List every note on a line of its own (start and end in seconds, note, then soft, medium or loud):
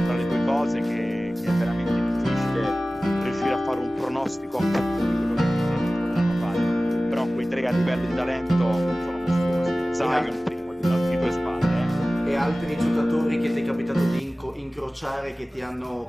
0.00 0.30 F3 medium
0.00 0.31 A#3 medium
0.00 0.30 D4 medium
0.00 0.28 A#4 medium
0.30 1.45 F3 soft
0.30 1.47 A#3 soft
0.30 1.48 D4 medium
0.30 1.47 A#4 medium
1.46 1.86 F3 medium
1.46 1.87 A#3 medium
1.46 1.86 D4 medium
1.46 1.85 A#4 medium
1.86 2.25 F3 soft
1.86 2.25 A#3 medium
1.86 2.25 D4 medium
1.86 2.25 A#4 medium
2.24 2.64 C3 medium
2.24 2.65 G3 medium
2.24 2.65 D4 medium
2.24 2.64 E4 medium
2.24 2.62 G4 medium
2.63 3.02 D4 medium
2.63 3.03 E4 medium
2.63 3.03 G4 medium
3.02 3.42 G3 medium
3.02 3.43 D4 medium
3.02 3.42 E4 medium
3.02 3.40 G4 medium
3.42 4.60 D4 soft
3.42 4.60 E4 medium
3.42 4.59 G4 medium
4.59 4.99 G3 medium
4.59 4.98 D4 medium
4.59 4.99 E4 medium
4.59 4.98 G4 medium
4.98 5.37 F3 soft
4.98 5.37 A#3 medium
4.98 5.38 D4 medium
4.98 5.38 A#4 medium
5.37 5.77 A#2 medium
5.37 5.77 D3 medium
5.37 5.77 F3 medium
5.37 5.77 A#3 medium
5.37 5.76 D4 medium
5.37 5.75 A#4 loud
5.76 6.14 F3 soft
5.76 6.15 A#3 soft
5.76 6.16 D4 medium
5.76 6.16 A#4 medium
6.15 6.55 F3 medium
6.15 6.55 A#3 medium
6.15 6.54 D4 medium
6.15 6.53 A#4 medium
6.54 7.71 F3 soft
6.54 7.71 A#3 soft
6.54 7.72 D4 medium
6.54 7.72 A#4 medium
7.71 8.11 F3 medium
7.71 8.11 A#3 medium
7.71 8.12 D4 medium
7.71 8.10 A#4 medium
8.10 8.49 C4 soft
8.10 8.50 F4 medium
8.10 8.50 A4 medium
8.49 8.89 F3 medium
8.49 8.89 C4 medium
8.49 8.89 F4 medium
8.49 8.87 A4 medium
8.88 9.27 C4 medium
8.88 9.28 F4 medium
8.88 9.27 A4 medium
9.27 9.66 F3 medium
9.27 9.67 C4 medium
9.27 9.66 F4 medium
9.27 9.65 A4 medium
9.66 10.83 C4 medium
9.66 10.85 F4 medium
9.66 10.83 A4 medium
10.83 11.22 F3 medium
10.83 11.23 C4 medium
10.83 11.23 F4 medium
10.83 11.21 A4 medium
11.22 11.62 C4 soft
11.22 11.62 F4 soft
11.22 11.61 A4 medium
11.61 12.00 A#2 medium
11.61 12.01 D3 medium
11.61 12.01 F3 medium
11.61 12.01 A#3 medium
11.61 12.00 D4 medium
11.61 11.99 A#4 medium
12.00 12.38 F3 soft
12.00 12.39 A#3 medium
12.00 12.40 D4 medium
12.00 12.39 A#4 medium
12.39 12.78 F3 medium
12.39 12.78 A#3 medium
12.39 12.77 D4 medium
12.39 12.76 A#4 medium
12.78 13.93 F3 soft
12.78 13.95 A#3 medium
12.78 13.96 D4 medium
12.78 13.95 A#4 medium
13.95 14.20 F3 medium
13.95 14.20 A#3 medium
13.95 14.20 D4 medium
13.95 14.20 A#4 medium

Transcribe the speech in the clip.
tra le due cose che, che è veramente difficile riuscire a fare un pronostico accurato di quello che effettivamente potranno fare però quei tre a livello di talento sono mostruosi Zion primo di, una- di due spalle eh. E altri giocatori che ti è capitato di inco- incrociare che ti hanno...